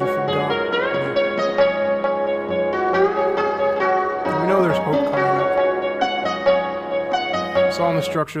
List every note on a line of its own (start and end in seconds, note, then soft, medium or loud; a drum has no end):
0.00 1.60 C#2 medium
0.00 1.61 G#2 medium
0.00 0.29 F#4 medium
0.05 0.26 C#5 soft
0.28 0.49 G#4 medium
0.28 tabla tin medium
0.28 tabla ge medium
0.50 0.72 A#4 medium
0.72 0.92 C#5 medium
0.72 tabla te medium
0.83 tabla te medium
0.94 1.15 C#5 soft
0.94 tabla ke medium
1.06 tabla te medium
1.16 1.39 C#5 medium
1.16 tabla te medium
1.26 tabla te medium
1.38 1.59 D#5 medium
1.38 tabla ke medium
1.48 tabla te medium
1.58 8.19 C#2 medium
1.58 8.19 G#2 medium
1.58 2.04 C#5 medium
1.58 tabla na loud
1.58 tabla ge medium
2.04 2.26 C#5 soft
2.04 tabla na medium
2.27 2.48 C#5 soft
2.49 2.70 C#5 soft
2.49 tabla tin medium
2.49 tabla ge medium
2.73 2.93 F#4 medium
2.93 3.36 G#4 loud
2.93 tabla na medium
2.93 tabla ge medium
3.16 3.36 C#5 soft
3.37 3.75 G#4 loud
3.37 tabla na medium
3.37 tabla ge medium
3.59 3.80 C#5 soft
3.76 4.25 F#4 medium
3.76 3.80 G#4 medium
3.82 tabla na medium
4.25 4.94 D#4 medium
4.25 tabla tin medium
4.25 tabla ge medium
4.49 tabla na medium
4.59 tabla ke medium
4.70 4.91 C#5 soft
4.70 tabla na medium
4.70 tabla ge medium
4.92 5.15 C#4 medium
4.92 tabla te medium
5.13 5.77 F#4 medium
5.13 tabla na medium
5.36 5.58 C#5 soft
5.36 tabla na medium
5.58 5.79 C#5 soft
5.58 tabla na medium
5.82 6.02 C#5 soft
6.01 6.24 F#5 medium
6.01 tabla te medium
6.23 6.47 D#5 medium
6.23 tabla tin medium
6.23 tabla ge medium
6.46 6.67 C#5 medium
6.46 tabla na medium
6.46 tabla ge medium
6.91 7.11 C#5 soft
7.12 7.33 F#5 medium
7.12 tabla te medium
7.33 7.56 D#5 medium
7.33 tabla tin medium
7.33 tabla ge medium
7.55 7.76 C#5 medium
7.55 tabla na medium
7.55 tabla ge medium
7.78 7.98 C#5 soft
8.00 8.19 C#5 soft